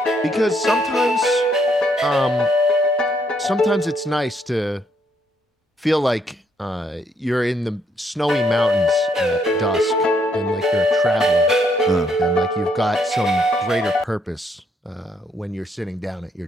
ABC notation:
X:1
M:2/4
L:1/16
Q:1/4=102
K:Bm
V:1 name="Charango"
[EAcea]2 [EAea] [EAa] [EAcea]2 [EAea] [EAa] | [Bdf]2 [Bdf] [df] [Bdf]2 [Bdf] [df] | [Bdf]2 [Bdf] [df] [Bdf]2 [Bdf] [df] | [Ad]8- |
[Ad]6 z2 | z8 | z8 | [Bdf]2 [Bdf] [df] [Bdf]2 [Bdf] [df] |
[EAcea]2 [EAea] [EAa] [EAcea]2 [EAea] [EAa] | [Adf]2 [Adf] [df] [Adf]2 [Adf] [df] | [Adf]2 [Adf] [df] [Adf]2 [Adf] [df] | [Bdf]2 [Bdf] [df] [Bdf]2 [Bdf] [df] |]
V:2 name="Pan flute"
e2 z2 a2 a2 | B2 d3 e d2- | d6 z2 | z8 |
z8 | z8 | z8 | d6 B2 |
A2 A4 z2 | d4 d2 B2 | A2 A4 z2 | d f f3 e d2 |]